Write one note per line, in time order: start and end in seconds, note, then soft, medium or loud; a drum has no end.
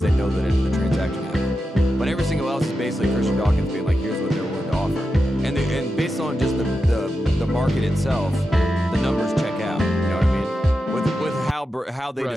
0.00 1.31 F3 medium
0.00 1.36 F3 medium
0.00 1.36 G3 medium
0.00 1.31 C4 medium
0.00 1.36 E4 medium
0.00 1.31 G4 medium
0.00 1.33 G4 medium
0.00 1.31 A4 medium
0.00 1.36 A4 medium
0.00 1.31 E5 medium
0.07 1.07 C2 medium
0.07 kick loud
0.07 closed hi-hat medium
0.30 closed hi-hat medium
0.49 muted clean electric guitar stroke medium
0.49 kick medium
0.49 closed hi-hat medium
0.72 0.92 A3 medium
0.72 0.92 E4 medium
0.72 0.92 G4 medium
0.72 closed hi-hat soft
0.91 snare loud
0.91 closed hi-hat medium
1.15 closed hi-hat medium
1.34 1.52 C2 medium
1.34 8.48 C3 medium
1.34 8.48 G3 medium
1.34 2.03 C4 medium
1.34 8.48 D4 medium
1.34 8.48 E4 medium
1.34 2.03 E4 medium
1.34 2.04 B4 loud
1.34 closed hi-hat medium
1.58 closed hi-hat medium
1.75 2.10 C2 medium
1.75 2.98 G3 medium
1.75 2.98 C4 medium
1.75 2.99 E4 medium
1.75 2.99 B4 medium
1.75 kick loud
1.75 closed hi-hat medium
1.99 closed hi-hat soft
2.18 2.36 G1 loud
2.18 2.42 C4 medium
2.18 2.42 E4 medium
2.18 2.42 B4 medium
2.18 closed hi-hat loud
2.42 closed hi-hat medium
2.61 snare loud
2.61 closed hi-hat medium
2.85 closed hi-hat soft
3.01 3.37 C2 loud
3.01 5.09 G3 medium
3.01 5.10 C4 medium
3.01 5.10 E4 medium
3.01 5.11 A4 medium
3.01 muted clean electric guitar stroke medium
3.01 closed hi-hat loud
3.26 3.45 C4 medium
3.26 3.46 E4 medium
3.26 3.46 B4 medium
3.26 closed hi-hat soft
3.45 3.63 G1 medium
3.45 kick loud
3.45 closed hi-hat medium
3.69 closed hi-hat medium
3.88 muted clean electric guitar stroke medium
3.88 kick loud
3.88 closed hi-hat medium
4.11 4.30 C4 medium
4.11 4.30 E4 medium
4.11 4.30 B4 medium
4.11 closed hi-hat medium
4.30 snare medium
4.30 closed hi-hat medium
4.53 closed hi-hat medium
4.72 4.90 G1 loud
4.72 muted clean electric guitar stroke medium
4.72 closed hi-hat loud
4.96 5.15 C4 medium
4.96 5.15 E4 medium
4.96 5.15 A4 medium
4.96 closed hi-hat medium
5.13 5.48 C2 medium
5.13 6.36 G3 medium
5.13 6.36 C4 medium
5.13 6.37 E4 medium
5.13 6.37 B4 medium
5.13 kick loud
5.13 closed hi-hat medium
5.39 closed hi-hat medium
5.56 5.75 G1 loud
5.56 5.80 C4 medium
5.56 5.80 E4 medium
5.56 5.80 B4 loud
5.56 closed hi-hat loud
5.81 closed hi-hat medium
5.99 snare loud
5.99 closed hi-hat medium
6.22 closed hi-hat soft
6.40 6.75 C2 loud
6.40 8.47 G3 medium
6.40 8.48 C4 medium
6.40 8.48 E4 medium
6.40 8.49 A4 medium
6.40 muted clean electric guitar stroke medium
6.40 closed hi-hat medium
6.64 6.84 C4 medium
6.64 6.84 E4 medium
6.64 6.84 G4 medium
6.64 closed hi-hat medium
6.83 kick loud
6.83 closed hi-hat medium
7.07 closed hi-hat medium
7.25 8.03 G1 medium
7.25 muted clean electric guitar stroke medium
7.25 kick medium
7.25 closed hi-hat medium
7.48 7.68 C4 medium
7.48 7.68 E4 medium
7.48 7.68 B4 medium
7.48 closed hi-hat soft
7.68 snare loud
7.68 closed hi-hat medium
7.91 closed hi-hat medium
8.10 8.44 G1 medium
8.10 muted clean electric guitar stroke medium
8.10 closed hi-hat loud
8.33 8.52 C4 medium
8.33 8.53 E4 medium
8.33 8.53 D5 medium
8.33 closed hi-hat soft
8.51 8.86 F2 loud
8.51 9.75 F3 medium
8.51 9.74 G3 medium
8.51 8.96 E4 loud
8.51 9.75 E4 medium
8.51 9.76 A4 medium
8.51 kick loud
8.51 closed hi-hat medium
8.76 closed hi-hat medium
8.94 9.12 C2 loud
8.94 9.79 D4 medium
8.94 muted clean electric guitar stroke medium
8.94 closed hi-hat loud
9.17 9.37 A3 medium
9.17 9.37 E4 medium
9.17 9.37 G4 medium
9.17 closed hi-hat medium
9.37 snare loud
9.37 closed hi-hat medium
9.59 closed hi-hat medium
9.78 10.13 F2 medium
9.78 11.51 F3 medium
9.78 11.51 G3 medium
9.78 10.03 A3 medium
9.78 11.51 C4 loud
9.78 10.03 E4 medium
9.78 10.03 G4 loud
9.78 11.51 G4 medium
9.78 11.51 E5 medium
9.78 closed hi-hat loud
10.02 closed hi-hat medium
10.22 10.39 C2 medium
10.22 kick loud
10.22 closed hi-hat medium
10.44 closed hi-hat medium
10.64 muted clean electric guitar stroke medium
10.64 kick loud
10.64 closed hi-hat medium
10.87 11.06 A3 medium
10.87 11.06 E4 medium
10.87 11.06 G4 medium
10.87 closed hi-hat medium
11.06 snare loud
11.06 closed hi-hat medium
11.30 closed hi-hat medium